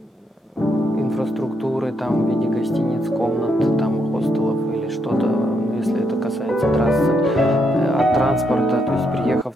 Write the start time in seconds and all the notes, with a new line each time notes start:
0.57 A2 E3 G3
0.61 D4
2.06 A2 E3 G3
2.11 D4
2.70 E3 C#4
3.11 C#5
3.23 A4
3.36 G4
3.48 E4
3.59 A2 D3 F#3 C#4
4.21 E3 A3 D4
5.11 A2 G3 B3 C#4
5.86 G3 A3 B3
6.49 G4 B4
6.62 D2 F#3 A4 C#5
6.86 B4 D5
6.98 E3 F#3 C#4 D4
7.24 A4 C#5
7.35 A1 C#3 C#5 E5
7.74 E3 F#3 C#4 D4
7.99 D#5 F#5
8.12 B1
8.49 A3 B3 D#4
8.87 F#1 F#2
9.24 A3 B3 D#4